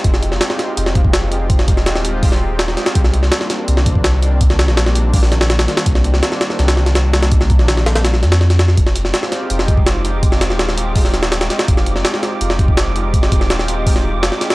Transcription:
<<
  \new Staff \with { instrumentName = "Synth texture" } { \time 4/4 \key f \dorian \tempo 4 = 165 r1 | r1 | r1 | r1 |
r1 | r1 | d'''1~ | d'''1~ |
d'''1~ | d'''1 | }
  \new Staff \with { instrumentName = "Analog synth pad" } { \time 4/4 \key f \dorian <aes c' ees' f' g'>2.~ <aes c' ees' f' g'>8 r8 | <aes c' ees' f' g'>2.~ <aes c' ees' f' g'>8 r8 | <ees g bes c' d'>2.~ <ees g bes c' d'>8 r8 | <ees g bes c' d'>2.~ <ees g bes c' d'>8 r8 |
<ees g bes c' d'>2.~ <ees g bes c' d'>8 r8 | <ees g bes c' d'>2.~ <ees g bes c' d'>8 r8 | <aes c' ees' f' g'>2.~ <aes c' ees' f' g'>8 r8 | <aes c' ees' f' g'>2.~ <aes c' ees' f' g'>8 r8 |
<aes c' ees' f' g'>2.~ <aes c' ees' f' g'>8 r8 | <aes c' ees' f' g'>2.~ <aes c' ees' f' g'>8 r8 | }
  \new Staff \with { instrumentName = "Sub bass" } { \clef bass \time 4/4 \key f \dorian f,,4 r4 f,,2~ | f,,8. ees,,2~ ees,,8. r8 | c,4 r4 c,2~ | c,8. bes,,2~ bes,,8. r8 |
c,4 r4 c,2~ | c,8. bes,,4.~ bes,,16 f,4. | f,,4 r4 f,,2~ | f,,8. ees,,2~ ees,,8. r8 |
f,,4 r4 f,,2~ | f,,8. ees,,2 f,,8 r8. | }
  \new DrumStaff \with { instrumentName = "Drums" } \drummode { \time 4/4 <hh bd>16 sn16 hh16 sn16 <hh sn>16 sn16 <hh sn>8 hh16 sn16 <hh bd>16 bd16 <hh sn>8 hh8 | <hh bd>16 sn16 <hh bd>16 sn16 <hh sn>16 sn16 hh8 <hho bd>16 sn8. <hh sn>16 sn16 <hh sn>16 <hh sn>16 | <hh bd>16 sn16 hh16 sn16 <hh sn>16 sn16 <hh sn>8 hh16 sn16 <hh bd>16 bd16 <hh sn>8 hh8 | <hh bd>16 sn16 <hh sn>16 sn16 <hh sn>16 sn16 hh8 <hho bd>16 sn16 <hh sn>16 sn16 <hh sn>16 <hh sn>16 <hh sn>16 <hh sn>16 |
<hh bd>16 sn16 hh16 sn16 <hh sn>16 sn16 <hh sn>16 sn16 <hh sn>16 <hh sn>16 sn16 <hh sn>16 <hh sn>8 <hh sn>16 <hh sn>16 | <hh bd>16 sn16 <hh bd>16 sn16 <hh sn>16 sn16 <hh sn>16 <hh sn>16 <hh sn>16 sn16 <hh sn>16 <hh sn>16 sn16 <hh sn>16 <hh sn>16 sn16 | <hh bd>16 sn16 hh16 sn16 <hh sn>16 sn16 <hh sn>8 hh16 sn16 <hh bd>16 bd16 <hh sn>8 hh8 | <hh bd>16 sn16 <hh sn>16 sn16 <hh sn>16 sn16 hh8 <hho bd>16 sn16 <hh sn>16 sn16 <hh sn>16 <hh sn>16 <hh sn>16 <hh sn>16 |
<hh bd>16 sn16 hh16 sn16 <hh sn>16 sn16 <hh sn>8 hh16 sn16 <hh bd>16 bd16 <hh sn>8 hh8 | <hh bd>16 sn16 <hh bd>16 sn16 <hh sn>16 sn16 hh8 <hho bd>16 sn8. <hh sn>16 sn16 <hh sn>16 <hh sn>16 | }
>>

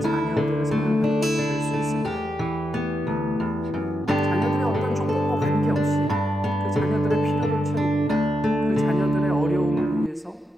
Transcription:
\new Staff \with { instrumentName = "Steel-string acoustic guitar" } { \time 6/8 \key g \lydian \tempo 4. = 60 << { e'4 a8 d'16 e'16 d'8 a8 | g'4 b2 | <d b d' g'>8 b4 a'4 d'8 | d'8 b4 a'4 d'8 |
d'8 a2~ a8 | } \\ { <d, d>8 d2~ d8 | e,8 e4 d,8 e,8 fis,8 | g,4 d4 d4 | g,4 d4 d4 |
d,4 d4. d,8 | } >> }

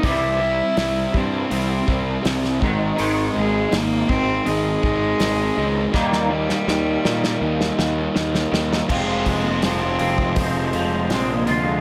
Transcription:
<<
  \new Staff \with { instrumentName = "Cello" } { \time 4/4 \key f \minor \tempo 4 = 81 e'4. c'2 r8 | r8 aes8 bes8 c'8 aes2 | g2. r4 | \tuplet 3/2 { aes4 bes8 } c'4 aes4 \tuplet 3/2 { c'8 bes8 aes8 } | }
  \new Staff \with { instrumentName = "Overdriven electric guitar" } { \clef bass \time 4/4 \key f \minor <c g c' e'>8 <c g c' e'>8 <c g c' e'>8 <c g c' e'>8 <c g c' e'>8 <c g c' e'>8 <c g c' e'>8 <aes, ees aes c' ees'>8 | <aes, ees aes c' ees'>8 <aes, ees aes c' ees'>8 <aes, ees aes c' ees'>8 <aes, ees aes c' ees'>8 <aes, ees aes c' ees'>8 <aes, ees aes c' ees'>8 <aes, ees aes c' ees'>8 <aes, ees aes c' ees'>8 | <ees g bes ees'>8 <ees g bes ees'>8 <ees g bes ees'>8 <ees g bes ees'>8 <ees g bes ees'>8 <ees g bes ees'>8 <ees g bes ees'>8 <ees g bes ees'>8 | <f, c f aes c' f'>1 | }
  \new Staff \with { instrumentName = "Distorted electric guitar" } { \clef bass \time 4/4 \key f \minor r1 | r1 | r1 | <f, c f aes c' f'>1 | }
  \new Staff \with { instrumentName = "Clean electric guitar" } { \clef bass \time 4/4 \key f \minor <c e g>8 <c e>8 <c e>8 <c e>8 <c e>8 <c e>8 <c e>8 <aes, ees aes>8 | <aes, ees aes>8 <aes, ees>8 <aes, ees>8 <aes, ees>8 <aes, ees>8 <aes, ees>8 <aes, ees>8 <aes, ees>8 | <ees g bes>8 <ees g>8 <ees g>8 <ees g>8 <ees g>8 <ees g>8 <ees g>8 <ees g>8 | f,8 aes8 f8 aes8 c'8 f8 aes8 f'8 | }
  \new Staff \with { instrumentName = "Picked electric bass" } { \clef bass \time 4/4 \key f \minor c,4 c,8 g,8 c,8 c,8 c,8 aes,,8 | aes,,8 aes,,8 aes,,8 aes,,8 aes,,8 aes,,8 aes,,8 des,8 | ees,4 ees,8 bes,8 ees,8 ees,8 ees,8 ees,8 | f,,8 f,,8 f,,8 f,,8 f,,8 f,,8 bes,,8 d,8 | }
  \new DrumStaff \with { instrumentName = "Drums" } \drummode { \time 4/4 <hho bd>4 <hho sn>8 bd8 hho8 bd8 <hho sn>16 sn16 bd8 | hho4 <hho sn>8 bd8 hho8 bd8 <hho sn>4 | <bd sn>16 sn8 sn16 sn8 sn16 sn16 r16 sn16 sn8 sn16 sn16 sn16 sn16 | <cymc bd>8 <hho bd>8 <hho sn>8 hho16 bd16 <hho bd>8 hho8 <hho sn>8 hho8 | }
>>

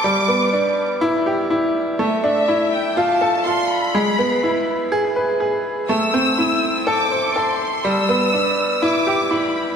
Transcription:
<<
  \new Staff \with { instrumentName = "Violin section" } { \time 4/4 \key g \mixolydian \tempo 4 = 123 d'''4. r2 r8 | e''8 e''4 g''8 a''4 c'''8 b''8~ | b''4. r2 r8 | e'''2 d'''4 c'''4 |
e'''2 d'''4 b''4 | }
  \new Staff \with { instrumentName = "Upright piano" } { \time 4/4 \key g \mixolydian g8 b8 d'8 r8 e'8 g'8 e'8 r8 | a8 d'8 e'8 r8 f'8 a'8 f'8 r8 | gis8 b8 e'8 r8 gis'8 b'8 gis'8 r8 | a8 c'8 e'8 r8 a'8 c''8 a'8 r8 |
g8 b8 d'8 r8 e'8 g'8 e'8 r8 | }
>>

